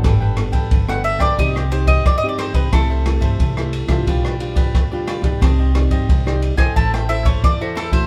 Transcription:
Already playing: nylon-string guitar B3 D4 A4
0.03 upright bass G1, nylon-string guitar G3, cavaquinho D4 A4 B4 G5, kick, cross-stick, ride
0.20 cavaquinho A4 B4 G5
0.37 nylon-string guitar B3 D4 A4, muted cavaquinho stroke, cross-stick, ride
0.52 upright bass D2, cavaquinho A4 B4 G5, kick, ride
0.71 upright bass G1, nylon-string guitar D3, kick, ride
0.88 nylon-string guitar B3 D4 A4, cavaquinho A4 B4 G5, mandolin F#5, cross-stick
1.04 mandolin E5, muted cavaquinho stroke, ride
1.19 upright bass B1, cavaquinho A4 B4 G5, mandolin D5, kick, cross-stick, ride
1.38 upright bass C2, nylon-string guitar C3 C4 D#4 G4, cavaquinho D#4 G4 C5 D#5, mandolin D#5, kick, ride
1.55 cavaquinho G4 C5 D#5, mandolin G4, cross-stick
1.71 nylon-string guitar C4 D#4 G4, cavaquinho D#4 G4 C5 D#5, mandolin C5, ride
1.87 cavaquinho G4 C5 D#5, mandolin D#5, kick, ride
2.06 upright bass G2, mandolin D5, kick, cross-stick, ride
2.18 mandolin D#5
2.23 nylon-string guitar C4 D#4 G4, cavaquinho G4 C5 D#5
2.29 mandolin D5
2.38 cavaquinho D#4 G4 C5 D#5, mandolin C5, cross-stick, ride
2.53 upright bass C2, cavaquinho G4 C5 D#5, mandolin B4, kick, ride
2.72 upright bass C2, nylon-string guitar C3 G3 A3 E4, cavaquinho E4 A4 C5 E5, mandolin A4, kick, cross-stick, ride
2.90 cavaquinho A4 C5 E5
3.05 nylon-string guitar G3 A3 E4, muted cavaquinho stroke, cross-stick, ride
3.20 upright bass G2, cavaquinho A4 C5 E5, kick, ride
3.40 upright bass C2, nylon-string guitar G2, kick, ride
3.57 nylon-string guitar G3 A3 E4, cavaquinho A4 C5 E5, cross-stick
3.73 muted cavaquinho stroke, ride
3.87 upright bass C2, nylon-string guitar G3 D4 F4, cavaquinho A4 C5 E5, kick, cross-stick, ride
4.07 upright bass B1, nylon-string guitar B2, cavaquinho F4 G4 B4 D5, kick, ride
4.25 cavaquinho G4 B4 D5, cross-stick
4.40 nylon-string guitar G3 D4 F4, cavaquinho F4 G4 B4 D5, ride
4.56 cavaquinho G4 B4 D5, kick, ride
4.75 upright bass D2, nylon-string guitar B2, kick, cross-stick, ride
4.92 nylon-string guitar G3 D4 F4, cavaquinho G4 B4 D5
5.07 cavaquinho F4 G4 B4 D5, cross-stick, ride
5.22 upright bass B1, nylon-string guitar D#4 G4 D5, cavaquinho G4 B4 D5, kick, ride
5.41 upright bass C2, nylon-string guitar C4, cavaquinho D4 G4 C5 D#5, kick, cross-stick, ride
5.59 cavaquinho G4 C5 D#5
5.74 nylon-string guitar D#4 G4 D5, muted cavaquinho stroke, cross-stick, ride
5.89 upright bass G2, cavaquinho G4 C5 D#5, kick, ride
6.09 upright bass C2, nylon-string guitar G3, kick, ride
6.26 nylon-string guitar D#4 G4 D5, cavaquinho G4 C5 D#5, cross-stick
6.42 muted cavaquinho stroke, ride
6.56 upright bass B1, nylon-string guitar E4 A4 C5, cavaquinho G4 C5 D#5, mandolin G#5, kick, cross-stick, ride
6.76 upright bass A1, nylon-string guitar A3, cavaquinho E4 A4 C5 E5, mandolin A5, kick, ride
6.94 cavaquinho A4 C5 E5, mandolin G5, cross-stick
7.09 nylon-string guitar E4 A4 C5, cavaquinho E4 A4 C5 E5, mandolin E5, ride
7.25 cavaquinho A4 C5 E5, mandolin C#5, kick, ride
7.43 upright bass E2, nylon-string guitar E3, mandolin D5, kick, cross-stick, ride
7.61 nylon-string guitar E4 A4 C5, mandolin F#4, cavaquinho A4 C5 E5
7.75 cavaquinho E4 A4 C5 E5, mandolin A4, cross-stick, ride
7.91 upright bass A1, nylon-string guitar A3 E4 F#4, cavaquinho A4 C5 E5, mandolin C5, kick, ride

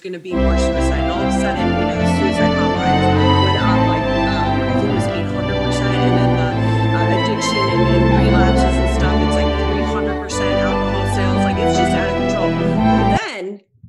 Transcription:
0.32 double bass section C2, cello section C2, viola section C4 E4, violin section G4 C5 E5
0.53 viola section C4 E4, violin section G4 C5
0.74 double bass section C2, cello section C2, viola section C4 E4, violin section G4 C5
0.95 viola section C4 E4, violin section G4 C5 F5
1.15 double bass section C2, cello section C2, viola section C4 E4, violin section G4 C5 G5
1.36 viola section C4 E4, violin section G4 C5
1.56 double bass section F1, cello section F2, viola section A3 D4, violin section A4 D5 F5
1.77 viola section A3 D4, violin section A4 D5
1.96 double bass section F1, cello section F2, viola section A3 D4, violin section A4 D5 E5
2.17 viola section A3 D4, violin section A4 D5
2.37 double bass section F1, cello section F2, viola section A3 D4, violin section A4 D5
2.57 viola section A3 D4, violin section A4 D5
2.77 double bass section F#1, cello section F#2, viola section C4 D#4, violin section A4 C5 F#5
3.18 violin section B5
3.59 double bass section A1, cello section A2, viola section C4 D#4, violin section A4 C5 A5
3.67 violin section G5
3.73 violin section A5
4.01 double bass section G1, cello section G2, viola section C4 E4, violin section G4 C5 A5
4.45 cello section C3, viola section C4 E4, violin section G4 C5 G5
4.67 cello section B2
4.88 double bass section G1, cello section A2, viola section B3 D4, violin section G4 D5 F5
5.10 cello section G2, violin section E5
5.31 double bass section B1, cello section B2, viola section B3 D4, violin section G4 D5
5.93 violin section F#5
6.15 violin section G5
6.55 double bass section A1, cello section A2, viola section C4 E4, violin section A4 C5 A5
7.16 violin section B5
7.38 violin section C6
7.77 double bass section C2, cello section C3, viola section A3, violin section A5
8.17 violin section F#5
8.58 violin section E5
9.01 double bass section D2, cello section D3, viola section D4, violin section F#4 A4 D5
9.44 violin section G4
9.66 violin section F#4
9.87 violin section A4
10.08 violin section F#4
10.30 double bass section G1, cello section G2, viola section B3 D4, violin section B4 D5
10.51 viola section G3 B3, violin section G4 D5
10.71 viola section B3 D4, violin section B4 A5
10.93 viola section G3 B3, violin section G4 D5
11.13 viola section B3 D4, violin section B4 G5
11.34 viola section G3 B3, violin section G4 D5
11.54 double bass section E1, cello section E2, viola section E3 E4, violin section E4 B4 F#5
11.75 viola section G3 B3, violin section G4 E5
11.96 viola section E3 E4, violin section E4 B4 E5
12.16 viola section G3 B3, violin section G4 E5
12.37 viola section E3 E4, violin section E4 B4
12.57 viola section G3 B3, violin section G4 E5
12.78 double bass section A1, cello section A2, viola section A3 E4, violin section A4 C5 G5
12.99 viola section G3 C4, violin section G4 A4

